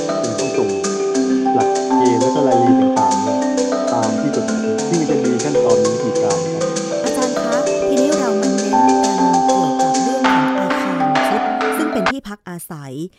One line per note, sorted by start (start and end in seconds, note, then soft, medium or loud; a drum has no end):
0.00 0.24 A4 medium
0.00 0.24 B4 medium
0.08 0.39 G3 medium
0.08 0.54 E5 medium
0.24 maracas medium
0.38 0.68 G4 medium
0.38 maracas medium
0.54 0.85 G4 medium
0.69 1.15 G4 medium
0.69 maracas soft
0.84 1.15 G3 medium
0.84 maracas medium
1.00 1.30 G4 medium
1.15 1.45 C4 medium
1.15 1.45 E5 medium
1.15 maracas medium
1.30 1.60 C4 medium
1.46 1.91 G5 medium
1.60 1.91 G4 medium
1.60 2.06 D5 medium
1.60 maracas medium
1.75 2.06 E5 medium
1.75 maracas medium
1.90 2.21 C4 medium
1.90 2.36 A5 medium
2.05 maracas medium
2.21 2.50 C5 medium
2.21 maracas medium
2.36 2.66 C5 medium
2.51 2.97 C5 medium
2.51 2.97 G5 medium
2.51 maracas soft
2.66 2.97 C4 medium
2.82 3.12 C5 medium
2.96 3.27 G3 medium
2.96 3.27 A5 medium
2.96 maracas soft
3.11 3.42 G3 medium
3.11 maracas medium
3.27 3.73 D5 medium
3.27 3.71 E5 medium
3.42 3.72 D4 medium
3.42 maracas medium
3.57 3.88 B4 medium
3.57 maracas medium
3.72 3.88 G3 medium
3.72 3.86 E5 medium
3.72 4.18 E5 medium
3.87 4.32 E5 medium
3.87 maracas medium
4.02 4.33 A3 medium
4.02 maracas medium
4.18 4.47 A3 medium
4.33 4.79 A4 medium
4.33 4.79 E5 medium
4.33 maracas soft
4.48 4.79 A3 medium
4.48 maracas medium
4.64 4.94 A4 medium
4.78 5.09 D3 medium
4.78 5.09 F#5 medium
4.78 maracas medium
4.93 5.24 D3 medium
4.93 maracas medium
5.09 5.55 A4 medium
5.09 5.53 B4 medium
5.24 5.55 A3 medium
5.24 5.70 E4 medium
5.24 maracas medium
5.39 5.70 F#4 medium
5.39 maracas medium
5.55 5.70 D3 medium
5.55 6.00 B4 medium
5.55 5.68 B4 medium
5.69 6.14 B4 medium
5.69 maracas medium
5.85 6.15 E3 medium
5.85 maracas medium
6.00 6.29 E3 medium
6.15 6.61 E4 medium
6.15 6.61 B4 medium
6.15 maracas medium
6.30 6.61 E3 medium
6.30 maracas medium
6.46 6.76 E4 medium
6.61 6.91 G3 medium
6.61 6.91 C5 medium
6.61 maracas medium
6.76 7.06 G3 medium
6.76 maracas medium
6.91 7.37 D5 medium
6.91 7.35 E5 medium
7.06 7.36 D4 medium
7.06 7.52 A4 medium
7.06 maracas medium
7.22 7.52 B4 medium
7.22 maracas medium
7.36 7.67 G3 medium
7.36 7.82 E5 medium
7.52 7.96 D5 medium
7.52 maracas medium
7.66 7.96 G4 medium
7.66 maracas medium
7.82 8.12 G4 medium
7.97 8.43 G4 medium
7.97 8.43 D5 medium
7.97 maracas medium
8.12 8.43 G3 medium
8.12 maracas medium
8.27 8.58 G4 medium
8.43 8.73 C4 medium
8.43 8.73 E5 medium
8.43 maracas medium
8.58 8.88 C4 medium
8.58 maracas medium
8.73 9.18 G5 medium
8.73 9.17 A5 medium
8.88 9.18 G4 medium
8.88 9.34 D5 medium
8.88 maracas medium
9.03 9.34 E5 medium
9.03 maracas medium
9.18 9.49 C4 medium
9.18 9.64 A5 medium
9.33 9.78 G5 medium
9.33 maracas medium
9.48 9.78 C5 medium
9.48 maracas medium
9.64 9.94 C5 medium
9.79 10.25 C5 medium
9.79 10.25 G5 medium
9.79 maracas soft
9.94 10.25 C4 medium
9.94 maracas medium
10.09 10.40 C5 medium
10.24 10.55 G3 medium
10.24 10.55 A5 medium
10.24 clap medium
10.55 11.01 D5 medium
10.70 11.01 D4 medium
10.70 clap soft
10.86 clap soft
11.00 11.16 G3 medium
11.00 11.31 G5 medium
11.16 11.61 E5 medium
11.16 clap medium
11.31 11.77 F#5 medium
11.46 11.76 A3 medium
11.61 12.07 A4 medium
11.61 clap soft
11.77 12.07 A3 medium
11.93 12.11 E5 medium
12.07 12.11 D3 medium
12.07 clap medium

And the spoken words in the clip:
คงต้องส่งหลักเกณฑ์และก็รายละเอียดต่าง ๆ เนี่ยตามที่กฎหมาย ซึ่งจะมีขั้นตอนมีวิธีการนะครับอาจารย์คะทีนี้เรามาเน้นกันเกี่ยวกับเรื่องของอาคารชุดซึ่งเป็นที่พักอาศัย